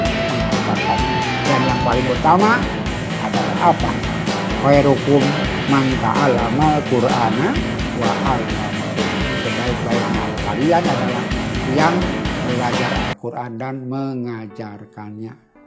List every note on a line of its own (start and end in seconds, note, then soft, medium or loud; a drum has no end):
0.00 0.50 E5 loud
0.05 0.25 A1 loud
0.05 0.28 A2 medium
0.05 0.28 E3 medium
0.05 0.28 A3 medium
0.05 kick loud
0.05 ride loud
0.29 0.48 A1 medium
0.29 0.50 A2 medium
0.29 0.50 E3 medium
0.29 ride medium
0.40 kick medium
0.52 0.72 A1 medium
0.52 0.74 A2 medium
0.52 0.74 E3 medium
0.52 snare loud
0.52 ride loud
0.75 0.95 F1 medium
0.75 0.98 A2 medium
0.75 0.98 E3 loud
0.75 0.99 A3 loud
0.75 1.29 A5 loud
0.75 ride medium
0.98 1.18 E1 medium
0.98 1.21 E2 medium
0.98 1.22 B2 loud
0.98 1.22 E3 loud
0.98 kick loud
0.98 ride loud
1.22 1.42 B1 loud
1.22 1.44 E2 loud
1.22 1.44 B2 medium
1.22 1.45 E3 loud
1.22 ride medium
1.29 1.45 G5 loud
1.44 1.66 C2 loud
1.44 1.67 C3 medium
1.44 1.68 G3 loud
1.44 1.68 C4 loud
1.44 1.59 C6 loud
1.44 snare loud
1.44 ride loud
1.61 1.71 A5 loud
1.69 1.89 G#1 medium
1.69 1.90 C3 medium
1.69 1.91 G3 medium
1.69 1.93 A5 loud
1.69 kick medium
1.69 ride medium
1.81 kick medium
1.92 2.08 A1 medium
1.92 2.14 A2 medium
1.92 2.15 E3 medium
1.92 2.15 A3 medium
1.92 kick loud
1.92 open hi-hat medium
2.15 2.31 A1 medium
2.15 2.37 A2 medium
2.15 2.37 E3 medium
2.15 kick medium
2.15 open hi-hat medium
2.39 2.55 G2 medium
2.39 2.60 A2 medium
2.39 2.61 E3 medium
2.39 snare loud
2.39 open hi-hat medium
2.61 2.83 A2 medium
2.61 2.78 A2 medium
2.61 2.84 E3 medium
2.61 kick medium
2.61 open hi-hat medium
2.86 3.02 G1 medium
2.86 3.08 A2 medium
2.86 3.08 E3 medium
2.86 kick medium
2.86 open hi-hat medium
3.10 3.25 A1 medium
3.10 3.31 A2 medium
3.10 3.31 E3 medium
3.10 open hi-hat soft
3.33 3.49 C2 medium
3.33 3.55 A2 medium
3.33 3.55 E3 medium
3.33 snare loud
3.33 open hi-hat medium
3.56 3.72 A1 medium
3.56 3.78 A2 medium
3.56 3.78 E3 medium
3.56 open hi-hat medium
3.80 3.96 A1 medium
3.80 4.01 A2 medium
3.80 4.02 E3 medium
3.80 kick loud
3.80 open hi-hat medium
4.03 4.19 A1 medium
4.03 4.25 A2 medium
4.03 4.25 E3 medium
4.03 kick medium
4.03 open hi-hat medium
4.26 4.43 G2 medium
4.26 4.48 A2 medium
4.26 4.48 E3 medium
4.26 snare loud
4.26 open hi-hat medium
4.49 4.71 A2 medium
4.49 4.66 A2 medium
4.49 4.71 E3 medium
4.49 kick medium
4.49 open hi-hat medium
4.73 4.90 G1 medium
4.73 4.95 A2 medium
4.73 4.95 E3 medium
4.73 kick medium
4.73 open hi-hat medium
4.97 5.13 B1 medium
4.97 5.19 A2 medium
4.97 5.19 E3 medium
4.97 open hi-hat medium
5.20 5.46 C2 medium
5.20 5.43 C3 medium
5.20 5.43 G3 loud
5.20 5.44 C4 loud
5.20 snare loud
5.20 open hi-hat medium
5.44 5.60 E1 medium
5.44 5.67 E2 medium
5.44 5.67 B2 medium
5.44 5.66 E3 medium
5.44 kick medium
5.44 open hi-hat medium
5.67 5.83 A1 loud
5.67 5.90 A2 medium
5.67 5.90 E3 medium
5.67 5.90 A3 medium
5.67 open hi-hat medium
5.91 6.07 A1 medium
5.91 6.13 A2 medium
5.91 6.13 E3 medium
5.91 kick medium
5.91 open hi-hat medium
6.15 6.30 G2 medium
6.15 6.36 A2 medium
6.15 6.36 E3 medium
6.15 snare loud
6.15 open hi-hat medium
6.38 6.60 A2 medium
6.38 6.54 A2 medium
6.38 6.60 E3 medium
6.38 kick medium
6.38 open hi-hat medium
6.61 6.77 G1 medium
6.61 6.83 A2 medium
6.61 6.83 E3 medium
6.61 kick medium
6.61 open hi-hat medium
6.85 7.01 A1 medium
6.85 7.07 A2 medium
6.85 7.07 E3 medium
6.85 open hi-hat medium
6.98 snare soft
7.09 7.25 C2 medium
7.09 7.30 A2 medium
7.09 7.30 E3 medium
7.09 snare loud
7.09 open hi-hat medium
7.32 7.48 A1 medium
7.32 7.53 A2 medium
7.32 7.53 E3 medium
7.32 open hi-hat medium
7.54 7.71 A1 medium
7.54 7.76 A2 medium
7.54 7.77 E3 medium
7.54 kick loud
7.54 open hi-hat medium
7.79 7.95 A1 medium
7.79 8.00 A2 medium
7.79 8.01 E3 medium
7.79 kick medium
7.79 open hi-hat medium
8.02 8.19 G2 medium
8.02 8.24 A2 medium
8.02 8.24 E3 medium
8.02 snare loud
8.02 open hi-hat medium
8.25 8.47 A2 medium
8.25 8.42 A2 medium
8.25 8.47 E3 medium
8.25 kick medium
8.25 open hi-hat medium
8.48 8.66 G1 medium
8.48 8.70 A2 medium
8.48 8.71 E3 medium
8.48 kick medium
8.48 open hi-hat medium
8.73 8.89 G1 medium
8.73 8.94 A2 medium
8.73 8.95 E3 medium
8.73 open hi-hat medium
8.96 9.12 F1 medium
8.96 9.19 F2 medium
8.96 9.19 C3 medium
8.96 9.20 F3 medium
8.96 snare loud
8.96 open hi-hat medium
9.21 9.36 C2 medium
9.21 9.43 C3 medium
9.21 9.43 G3 medium
9.21 9.43 C4 loud
9.21 kick loud
9.21 open hi-hat medium
9.43 9.60 A1 medium
9.43 9.65 A2 medium
9.43 9.66 E3 medium
9.43 9.66 A3 loud
9.43 open hi-hat medium
9.67 9.83 A1 medium
9.67 9.88 A2 medium
9.67 9.89 E3 medium
9.67 kick medium
9.67 open hi-hat medium
9.90 10.06 G2 medium
9.90 10.12 A2 medium
9.90 10.12 E3 medium
9.90 snare loud
9.90 open hi-hat medium
10.14 10.30 A2 medium
10.14 10.36 A2 medium
10.14 10.36 E3 medium
10.14 kick medium
10.14 open hi-hat medium
10.37 10.53 G1 medium
10.37 10.59 A2 medium
10.37 10.59 E3 medium
10.37 kick medium
10.37 open hi-hat medium
10.61 10.76 A1 medium
10.61 10.83 A2 medium
10.61 10.83 E3 medium
10.61 open hi-hat soft
10.74 snare soft
10.84 11.00 C2 medium
10.84 11.06 A2 medium
10.84 11.06 E3 medium
10.84 snare loud
10.84 open hi-hat medium
11.08 11.24 A1 medium
11.08 11.30 A2 medium
11.08 11.30 E3 medium
11.08 open hi-hat medium
11.31 11.47 A1 medium
11.31 11.53 A2 medium
11.31 11.53 E3 medium
11.31 kick loud
11.31 open hi-hat medium
11.55 11.71 A1 medium
11.55 11.76 A2 medium
11.55 11.77 E3 medium
11.55 kick medium
11.55 open hi-hat medium
11.78 11.94 G2 medium
11.78 12.00 A2 medium
11.78 12.00 E3 medium
11.78 snare loud
11.78 open hi-hat medium
12.01 12.23 A2 medium
12.01 12.17 A2 medium
12.01 12.24 E3 medium
12.01 kick medium
12.01 open hi-hat medium
12.25 12.41 G1 medium
12.25 12.47 A2 medium
12.25 12.47 E3 medium
12.25 kick medium
12.25 open hi-hat medium
12.48 12.72 A1 medium
12.48 12.70 A2 medium
12.48 12.70 E3 medium
12.48 open hi-hat medium
12.62 snare soft
12.72 12.88 C2 medium
12.72 12.95 C3 medium
12.72 12.95 G3 medium
12.72 12.96 C4 medium
12.72 snare loud
12.72 open hi-hat medium
12.96 13.12 E1 medium
12.96 13.13 E2 medium
12.96 13.13 B2 medium
12.96 13.13 E3 loud
12.96 kick loud
12.96 open hi-hat medium
13.09 snare soft